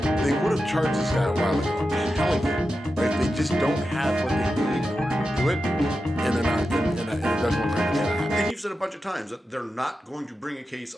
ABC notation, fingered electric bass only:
X:1
M:4/4
L:1/16
Q:"Swing 16ths" 1/4=113
K:Fdor
V:1 name="Fingered electric bass" clef=bass
F,,2 z C,, z C,,2 C,, z F,,2 E,, z F,,2 F,, | F,,3 E, z F,,2 F,, z F,, F,, z F,, z F,,2 | F,,2 z C,, z C,,2 C,, z F,,2 E,, z F,,2 F,, | F,,3 E, z F,,2 F,, z F,, F,, z F,, z F,,2 |]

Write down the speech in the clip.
they would have charged this guy a while ago. I'm telling you, right? They just don't have what they need in order to do it, and they're not. And and, and it doesn't look like it's going to happen. And you've said a bunch of times that they're not going to bring a case